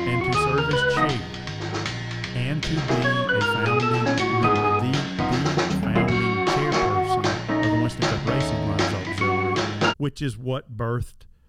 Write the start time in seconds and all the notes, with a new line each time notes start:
Already playing: F2 F4
0.21 F#4
0.32 D#2 G#4, kick, hi-hat pedal, ride
0.58 A#4, ride
0.71 C#2 B4, kick, ride
0.96 F3 B3 D#4 D#5
1.09 B1, kick, hi-hat pedal, ride
1.34 ride
1.47 G#1, kick, ride
1.60 snare
1.73 snare
1.85 A#1, kick, hi-hat pedal, ride
2.11 ride
2.24 B1, kick, ride
2.63 C#2, kick, hi-hat pedal, ride
2.76 snare
2.88 C#2 F#3 A#3 E4 G#4, snare, ride
3.02 F#2 C#5, kick, ride
3.29 B4
3.40 G#2 A#4, kick, hi-hat pedal, ride
3.66 G#4, ride
3.79 B2 A4, kick, ride
3.92 snare
4.05 C#4, snare
4.17 A2 F#4, kick, hi-hat pedal, ride
4.42 F3 B3 D#4 G#4, kick, ride
4.55 G#2, kick, ride
4.93 F#2, kick, snare, hi-hat pedal, ride
5.18 F3 B3 D#4, kick, ride
5.31 F2, snare
5.44 snare
5.57 snare
5.70 D#2, hi-hat pedal, high tom
5.83 high tom
5.95 F#3 A#3 E4 F4 G#4, high tom
6.08 F#2 F#4, kick, crash
6.47 F#1, kick, snare, hi-hat pedal, ride
6.62 F4
6.72 F#3 A#3 E4 F#4 G#4, snare, ride
6.86 G#1
7.24 A#1, kick, snare, hi-hat pedal, ride
7.48 A3 C#4 D#4
7.63 B1, kick, ride
8.02 C#2, kick, snare, hi-hat pedal, ride
8.27 A3 C#4 D#4, ride
8.40 D#2, kick, ride
8.79 F2, kick, snare, hi-hat pedal, ride
9.04 F2 E4, ride
9.17 F#2 F#4, kick, ride
9.56 G#2, kick, snare, hi-hat pedal, ride
9.81 F#3 A#3 E4 G#4 A#4, snare, ride